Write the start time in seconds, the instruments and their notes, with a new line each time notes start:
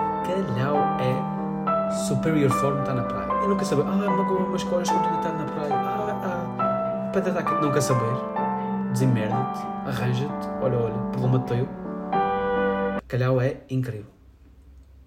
Already playing: grand piano D#2 G3 C4 D#4 A4 A#4 A5 A#5
0.21 grand piano C4
0.47 grand piano G3
0.74 grand piano D#3 G4 G5
1.07 grand piano G3
1.37 grand piano D#3
1.67 grand piano G2 E5 E6
1.97 grand piano G3
2.24 grand piano B3
2.51 grand piano D4 D5 D6
2.78 grand piano G4
3.05 grand piano B3
3.30 grand piano G3 C5 C6
3.58 grand piano D3
3.84 grand piano G3
4.08 grand piano E2 B4 B5
4.38 grand piano G3
4.65 grand piano B3
4.88 grand piano E4 A4 A5
5.17 grand piano B3
5.44 grand piano G3
5.71 grand piano B2 G4 G5
6.01 grand piano G3
6.31 grand piano B2
6.59 grand piano C2 E5 E6
6.91 grand piano G3
7.21 grand piano A3
7.46 grand piano E4 D5 D6
7.77 grand piano G4
7.91 grand piano C5 C6
8.07 grand piano A3
8.36 grand piano C2 A4 A5
8.67 grand piano G3
9.00 grand piano A3 D#4
9.31 grand piano D2 G4 G5
9.65 grand piano G3
9.98 grand piano A3
10.29 grand piano D4
10.61 grand piano A3
10.93 grand piano G3
11.23 grand piano D2
11.53 grand piano F#3
11.84 grand piano A3 D4
12.13 grand piano G1 G2 G4 G5, viola B4
12.55 grand piano G3 B3 D4
12.96 grand piano G3 B3